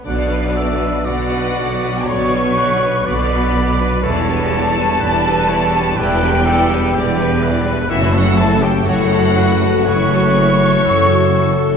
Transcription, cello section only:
X:1
M:4/4
L:1/8
Q:1/4=62
K:Bm
V:1 name="Cello section" clef=bass
B,,2 B,,2 B,,2 B,,2 | E,,2 E,,2 E,,2 E,,2 | F,,2 F,,2 F,,2 F,,2 |]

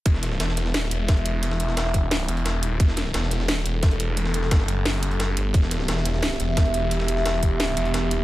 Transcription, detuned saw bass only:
X:1
M:4/4
L:1/8
Q:1/4=175
K:Em
V:1 name="Detuned saw bass" clef=bass
E,,,2 E,,,3 E,,,3- | E,,,2 E,,,3 E,,,3 | E,,,2 E,,,3 E,,,3- | E,,,2 F,,,4- F,,, G,,, |
E,,,2 E,,,3 E,,,3- | E,,,2 E,,,3 E,,,3 |]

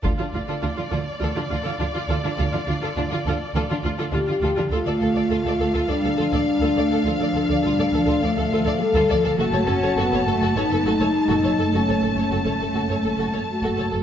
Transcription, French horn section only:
X:1
M:4/4
L:1/8
Q:1/4=103
K:Dphr
V:1 name="French horn section"
z8 | z6 G2 | F4 D4 | D4 A,2 A2 |
^F4 E4 | ^C6 ^F2 |]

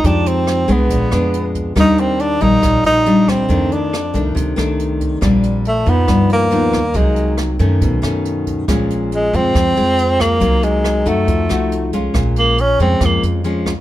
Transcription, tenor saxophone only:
X:1
M:4/4
L:1/8
Q:1/4=139
K:Fphr
V:1 name="Tenor saxophone"
=D C2 _C4 z | E C =D E2 E2 C- | C =D3 z4 | z2 =A, _C2 ^A,3 |
A,2 z6 | z2 A, C4 B,- | B, A,2 =A,4 z | z B, D C B, z3 |]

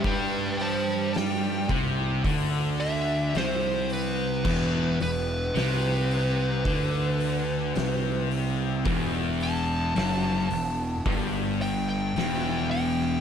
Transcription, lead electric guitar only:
X:1
M:4/4
L:1/16
Q:1/4=54
K:Em
V:1 name="Lead electric guitar"
[Bg]2 [ca]2 g2 z4 e2 c2 B2- | B2 B12 z2 | z2 a8 g g3 g2 |]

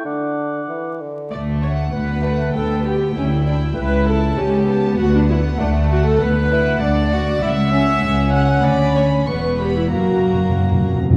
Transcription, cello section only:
X:1
M:2/4
L:1/8
Q:1/4=98
K:D
V:1 name="Cello section" clef=bass
z4 | D,,2 D,,2 | D,,2 D,,2 | C,,2 C,,2 |
D,,2 D,,2 | [K:F#phr] D,,2 D,,2 | C,,2 C,,2 | D,,2 E,,2 |
F,,3 z |]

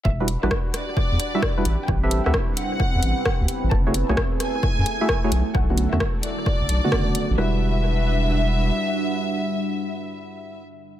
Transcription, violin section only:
X:1
M:4/4
L:1/16
Q:"Swing 16ths" 1/4=131
K:Em
V:1 name="Violin section"
e2 z d2 z d8- d z | g2 z f2 z f8- f z | a2 z ^g2 z g8- g z | f2 z e2 z d8- d z |
e16- | e16 |]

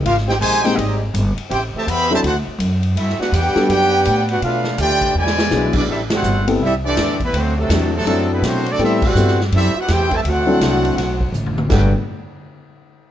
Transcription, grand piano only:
X:1
M:4/4
L:1/8
Q:"Swing" 1/4=165
K:G
V:1 name="Grand piano"
z3 [_A,_B,C_EG] z4 | z3 [F,CDEA] z4 | z3 [G,B,DFA] z4 | z6 [F,B,DE^G]2 |
z3 [G,B,CEA] z4 | z2 [F,CDEA] z [F,CDEA]3 z | [G,B,CEA] z [G,B,CEA] z4 z | z [F,CDEA]3 z4 |
[G,B,DFA] z6 z |]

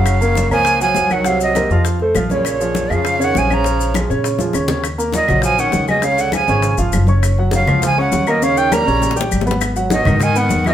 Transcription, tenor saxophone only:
X:1
M:4/4
L:1/8
Q:1/4=201
K:Bbm
V:1 name="Tenor saxophone" clef=bass
D,3 F,2 F,2 E, | C, C,3 z3 B,,- | B,,3 D,2 E, F, F,- | F,2 z6 |
[K:Ebm] z2 B,,2 F, E,2 C, | D, =D, F,3 z3 | z2 D,2 F, D,2 C, | D, E, =G,3 z3 |
z2 C,2 E, E,2 C, |]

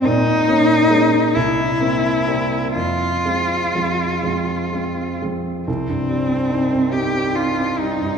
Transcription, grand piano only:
X:1
M:6/8
L:1/16
Q:3/8=45
K:Fm
V:1 name="Grand piano"
B,,2 [B,D]2 [A,B,D]2 C,,2 [B,C]2 [G,B,C]2 | F,,2 [A,C]2 [F,A,C]2 [F,A,C]2 [A,C]2 [F,A,C]2 | [K:Cm] C,, G,, G, C E C E C E C G, G,, |]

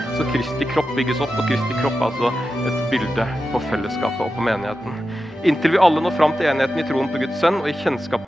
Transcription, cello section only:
X:1
M:3/4
L:1/8
Q:1/4=129
K:G
V:1 name="Cello section" clef=bass
B,,2 C,2 B,,2 | A,,2 B,,2 C,2 | B,,2 C,2 D,2 | G,,2 B,,2 A,,2 |
G,,6- | G,,6 |]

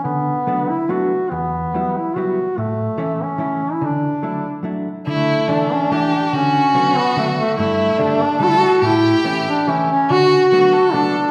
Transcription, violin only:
X:1
M:3/4
L:1/8
Q:1/4=143
K:D
V:1 name="Violin"
z6 | z6 | z6 | z6 |
E2 D2 G2 | F6 | E2 D2 A2 | G4- G z |
F2 F A3 |]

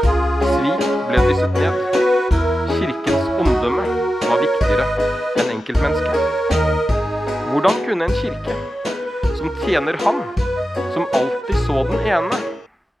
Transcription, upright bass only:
X:1
M:3/4
L:1/8
Q:"Swing" 1/4=157
K:G#m
V:1 name="Upright bass" clef=bass
C,,4 z2 | F,,4 z2 | E,,4 F,, E,, | D,,4 z2 |
G,,,4 z2 | D,,4 D,,2 | G,,,4 z2 | G,,,4 z2 |
C,,4 z2 | F,,4 z2 | A,,,4 z2 |]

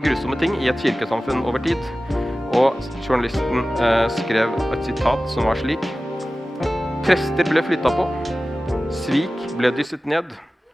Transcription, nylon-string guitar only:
X:1
M:4/4
L:1/8
Q:"Swing 16ths" 1/4=73
K:Bb
V:1 name="Nylon-string guitar"
A F2 G B3 z | E F2 G c2 z2 | A G2 F C2 z2 |]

